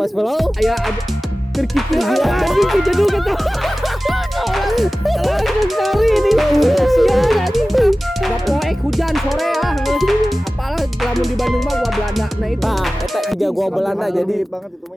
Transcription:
0.39 0.70 D1 medium
0.39 kick loud
0.54 closed hi-hat soft
0.62 0.72 F5 medium
0.62 open hi-hat loud
0.77 1.05 D1 loud
0.77 0.83 F5 medium
0.77 closed hi-hat medium
0.85 clap loud
1.00 closed hi-hat soft
1.08 1.19 D2 medium
1.08 open hi-hat loud
1.24 kick medium
1.24 cross-stick soft
1.24 closed hi-hat medium
1.32 1.63 C2 medium
1.55 kick loud
1.55 open hi-hat loud
1.70 1.97 D1 medium
1.70 cross-stick soft
1.70 closed hi-hat medium
1.78 clap loud
1.93 cross-stick medium
1.93 closed hi-hat soft
2.01 2.22 D#5 medium
2.01 open hi-hat loud
2.16 closed hi-hat medium
2.24 2.55 F1 medium
2.24 2.34 G#5 medium
2.24 kick loud
2.39 2.44 G#5 medium
2.39 closed hi-hat soft
2.47 2.68 C6 medium
2.47 open hi-hat medium
2.62 2.90 F1 loud
2.62 closed hi-hat medium
2.70 clap loud
2.85 closed hi-hat soft
2.93 3.04 F2 medium
2.93 open hi-hat loud
3.08 kick loud
3.08 cross-stick soft
3.08 closed hi-hat medium
3.16 3.48 D#1 medium
3.39 kick loud
3.39 open hi-hat loud
3.54 4.05 F1 medium
3.54 closed hi-hat medium
3.62 clap loud
3.78 cross-stick medium
3.78 closed hi-hat soft
3.85 open hi-hat loud
4.01 4.15 C6 medium
4.01 open hi-hat medium
4.09 4.40 D1 medium
4.09 kick loud
4.24 closed hi-hat soft
4.32 4.42 F5 medium
4.32 open hi-hat medium
4.47 4.74 D1 loud
4.47 4.52 F5 medium
4.47 closed hi-hat medium
4.55 clap loud
4.70 closed hi-hat soft
4.78 4.88 D2 medium
4.78 open hi-hat loud
4.93 kick loud
4.93 cross-stick soft
4.93 closed hi-hat medium
5.01 5.32 C2 medium
5.24 kick loud
5.24 open hi-hat loud
5.39 5.66 D1 medium
5.39 cross-stick soft
5.39 closed hi-hat medium
5.47 clap loud
5.62 cross-stick medium
5.62 closed hi-hat soft
5.70 5.92 D#5 medium
5.70 open hi-hat medium
5.85 closed hi-hat medium
5.93 6.24 F1 loud
5.93 kick loud
6.08 6.28 C5 medium
6.08 closed hi-hat soft
6.16 open hi-hat loud
6.31 6.59 F1 loud
6.31 closed hi-hat medium
6.39 clap loud
6.54 closed hi-hat soft
6.62 6.73 F2 medium
6.62 open hi-hat medium
6.77 7.24 C5 medium
6.77 kick loud
6.77 cross-stick soft
6.77 closed hi-hat medium
6.86 7.17 D#1 medium
7.08 kick loud
7.08 open hi-hat medium
7.24 7.31 F1 medium
7.24 closed hi-hat medium
7.31 7.50 F2 medium
7.31 clap loud
7.47 cross-stick medium
7.47 closed hi-hat soft
7.55 7.65 F1 medium
7.55 open hi-hat loud
7.70 7.75 C2 medium
7.70 open hi-hat medium
7.78 8.09 D1 medium
7.78 kick loud
7.93 closed hi-hat soft
8.01 8.11 F5 medium
8.01 open hi-hat medium
8.16 8.43 D1 loud
8.16 8.21 F5 medium
8.16 closed hi-hat medium
8.24 clap loud
8.39 closed hi-hat soft
8.47 8.58 D2 medium
8.47 open hi-hat loud
8.62 kick loud
8.62 cross-stick soft
8.62 closed hi-hat medium
8.70 9.01 C2 medium
8.93 kick loud
8.93 open hi-hat medium
9.08 9.36 D1 medium
9.08 cross-stick soft
9.08 closed hi-hat medium
9.16 clap loud
9.31 cross-stick medium
9.31 closed hi-hat soft
9.39 9.61 D#5 medium
9.39 open hi-hat loud
9.54 closed hi-hat medium
9.62 9.94 F1 medium
9.62 9.72 G#5 medium
9.62 kick loud
9.78 9.83 G#5 medium
9.78 closed hi-hat soft
9.86 10.07 C6 medium
9.86 open hi-hat loud
10.01 10.28 F1 loud
10.01 closed hi-hat medium
10.09 clap loud
10.24 closed hi-hat soft
10.32 10.42 F2 medium
10.32 open hi-hat loud
10.47 kick medium
10.47 cross-stick soft
10.47 closed hi-hat medium
10.55 10.86 D#1 medium
10.78 kick loud
10.78 open hi-hat loud
10.93 11.43 F1 medium
10.93 closed hi-hat medium
11.01 clap loud
11.16 cross-stick medium
11.16 closed hi-hat medium
11.24 open hi-hat loud
11.39 11.53 C6 medium
11.39 open hi-hat medium
11.47 11.78 D1 medium
11.47 kick loud
11.62 closed hi-hat soft
11.70 11.80 F5 medium
11.70 open hi-hat loud
11.85 12.12 D1 loud
11.85 11.91 F5 medium
11.85 closed hi-hat medium
11.93 clap loud
12.08 closed hi-hat soft
12.16 12.27 D2 medium
12.16 open hi-hat loud
12.31 kick medium
12.31 cross-stick soft
12.31 closed hi-hat medium
12.39 12.70 C2 medium
12.62 kick loud
12.62 open hi-hat loud
12.77 13.05 D1 medium
12.77 cross-stick soft
12.77 closed hi-hat medium
12.85 clap loud
13.00 cross-stick medium
13.00 closed hi-hat medium
13.08 13.30 D#5 medium
13.08 open hi-hat loud
13.23 closed hi-hat medium

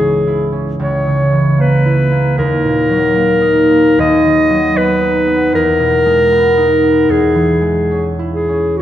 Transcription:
0.00 0.78 C#2 soft
0.00 0.84 G#2 soft
0.00 0.84 E3 soft
0.00 0.51 C#4 soft
0.00 0.51 G#4 medium
0.27 1.84 E4 soft
0.52 2.41 C#4 soft
0.79 2.41 C#2 soft
0.79 1.62 C#5 medium
1.07 2.41 C#3 soft
1.32 2.41 E3 soft
1.58 2.10 A#3 soft
1.58 2.38 B4 medium
1.86 2.41 E4 soft
2.11 3.14 A#3 soft
2.38 3.97 D#2 soft
2.38 4.02 A#4 medium
2.65 4.04 A#2 soft
2.89 4.49 F#3 soft
3.15 3.70 A#3 soft
3.41 5.00 D#4 soft
3.71 4.03 A#3 soft
3.98 5.58 D#2 medium
3.98 4.79 D#5 medium
4.25 5.58 D#3 soft
4.50 5.57 F#3 soft
4.75 5.26 B3 soft
4.75 5.55 B4 medium
5.01 6.56 D#4 soft
5.27 6.31 B3 soft
5.53 7.08 E2 soft
5.53 7.12 A#4 medium
5.79 7.13 B2 soft
6.05 7.60 G#3 soft
6.32 6.82 B3 soft
6.57 7.13 D#4 soft
6.83 7.13 B3 soft
7.09 8.82 E2 soft
7.09 8.16 G#4 medium
7.35 8.82 E3 soft
7.61 8.82 G#3 soft
7.91 8.48 C#4 soft
8.19 8.82 E4 soft
8.33 8.79 G#4 medium
8.49 8.82 C#4 soft
8.77 8.82 F#4 medium

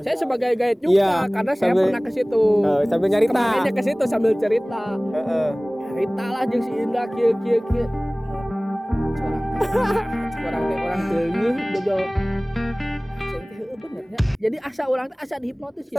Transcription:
1.20 7.65 G3 medium
1.20 1.44 G3 medium
1.20 13.37 A3 medium
1.20 4.42 D4 medium
1.20 13.33 G4 medium
1.20 13.37 A5 medium
1.61 1.75 A#3 medium
1.85 2.01 D4 medium
2.02 shaker medium
2.26 2.41 G4 medium
2.43 2.65 G3 medium
2.83 2.97 A#3 medium
3.07 3.23 D4 medium
3.48 3.62 G4 medium
3.64 3.87 G3 medium
3.64 shaker medium
4.04 4.18 A#3 medium
4.28 4.44 D4 medium
4.45 7.66 C4 medium
4.69 4.84 G4 medium
4.86 5.09 G3 medium
5.26 5.40 A#3 medium
5.26 shaker medium
5.50 5.66 D4 medium
5.91 6.06 G4 medium
6.07 6.30 G3 medium
6.48 6.62 A#3 medium
6.72 6.88 D4 medium
6.88 shaker medium
7.12 7.27 G4 medium
7.29 7.52 G3 medium
7.69 8.48 D#1 medium
7.69 7.83 A#3 medium
7.69 13.33 G5 medium
7.93 8.09 D4 medium
8.34 8.49 G4 medium
8.51 8.73 G3 medium
8.51 shaker medium
8.88 11.31 D#1 medium
8.88 10.50 D#3 medium
8.88 10.48 A#3 medium
8.88 9.05 A#3 medium
8.97 10.52 G4 medium
9.15 9.31 D4 medium
9.56 9.71 G4 medium
9.72 9.95 G3 medium
10.12 10.26 A#3 medium
10.12 shaker medium
10.37 10.53 D4 medium
10.52 10.79 A#3 medium
10.52 10.80 D#4 medium
10.56 10.81 G4 medium
10.77 10.92 G4 medium
10.94 11.17 G3 medium
11.34 11.48 A#3 medium
11.58 11.74 D4 medium
11.75 shaker medium
11.99 12.14 G4 medium
12.15 13.38 D#1 medium
12.15 12.38 G3 medium
12.56 12.70 A#3 medium
12.80 12.96 D4 medium
13.21 13.35 G4 medium
14.18 14.35 G1 loud
14.18 14.35 G3 medium
14.18 kick loud
14.18 crash medium
14.18 ride medium

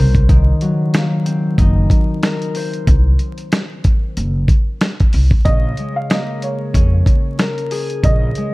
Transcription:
0.00 0.50 C2 loud
0.00 0.94 A#3 medium
0.00 1.77 A#4 loud
0.00 1.95 C5 medium
0.15 kick medium
0.15 closed hi-hat medium
0.29 4.19 D#3 medium
0.29 kick loud
0.29 closed hi-hat loud
0.61 4.52 F#3 medium
0.61 closed hi-hat medium
0.94 4.16 A#3 medium
0.94 snare loud
0.94 closed hi-hat loud
1.25 4.25 C4 medium
1.25 closed hi-hat medium
1.58 1.85 F#1 medium
1.58 4.28 D#4 loud
1.58 kick medium
1.58 closed hi-hat loud
1.90 kick medium
1.90 closed hi-hat medium
2.23 4.35 A#4 loud
2.23 snare loud
2.23 closed hi-hat medium
2.42 closed hi-hat soft
2.55 4.54 C5 medium
2.55 open hi-hat medium
2.73 closed hi-hat medium
2.87 3.14 C2 loud
2.87 kick loud
2.87 closed hi-hat loud
3.19 closed hi-hat medium
3.38 closed hi-hat medium
3.52 snare loud
3.52 closed hi-hat loud
3.84 kick medium
3.84 closed hi-hat medium
4.17 4.43 F#1 medium
4.17 closed hi-hat medium
4.48 kick loud
4.48 closed hi-hat medium
4.81 snare loud
4.81 closed hi-hat medium
5.00 kick medium
5.00 closed hi-hat soft
5.13 5.29 C2 medium
5.13 open hi-hat medium
5.31 kick medium
5.45 5.72 A#1 loud
5.45 8.01 C#3 medium
5.45 5.93 D#5 loud
5.45 kick loud
5.45 closed hi-hat loud
5.77 8.36 G#3 medium
5.77 closed hi-hat medium
5.96 6.09 F5 medium
6.10 8.54 A#3 medium
6.10 6.39 D#5 medium
6.10 snare loud
6.10 closed hi-hat loud
6.42 8.00 C#5 medium
6.42 closed hi-hat medium
6.74 7.01 F2 loud
6.74 8.54 C#4 loud
6.74 kick medium
6.74 closed hi-hat loud
7.06 kick loud
7.06 closed hi-hat medium
7.39 8.54 A#4 loud
7.39 snare loud
7.39 closed hi-hat medium
7.58 closed hi-hat soft
7.71 8.54 G#4 loud
7.71 open hi-hat medium
7.90 closed hi-hat medium
8.03 8.30 A#1 loud
8.03 8.54 C#3 loud
8.03 8.52 D#5 loud
8.03 kick loud
8.03 closed hi-hat loud
8.35 8.54 G#3 medium
8.35 closed hi-hat medium

